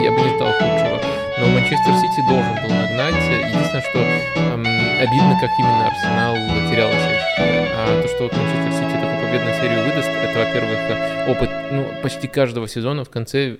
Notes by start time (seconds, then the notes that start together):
Already playing: A1 A4
0.18 C#3 E3 A3 C#4 G#4 A4
0.45 F#5
0.59 E1 C#3 E3 A3 C#4 G#4 E5
0.85 D5
1.00 C#3 E3 A3 C#4 G#4 C#5
1.33 F#5
1.43 B1 B2 F#3 A3 D4 F#4
1.74 A5
1.85 B2 F#3 A3 D4 F#4
2.16 A5
2.27 F#1 B2 F#3 A3 D4 F#4 G#5
2.57 E5
2.69 B2 F#3 A3 D4 F#4 E5
3.00 D5
3.10 E2 E3 B3 D4 G#4
3.14 C#5
3.43 E5
3.53 E3 B3 D4 G#4
3.57 E5
3.84 C#5
3.94 B1 E3 B3 D4 G#4 C#5
4.35 E3 B3 D4 G#4
4.64 F#5
4.78 B1 B2 F#3 A3 D4 F#4
5.06 A5
5.18 B2 F#3 A3 D4 F#4
5.46 A5
5.61 F#2 B2 F#3 A3 D4 F#4
5.90 G#5
6.03 B2 F#3 A3 D4 F#4
6.35 F#5
6.47 E2 E3 B3 D4 G#4
6.74 D5
6.92 E3 B3 D4 G#4 C#5
7.21 E5
7.37 B1 E3 B3 D4 G#4 D5
7.66 C#5
7.84 E3 B3 D4 G#4 B4
8.32 A1 A2 C#3 E3 A3 C#4 G#4 C#5 E5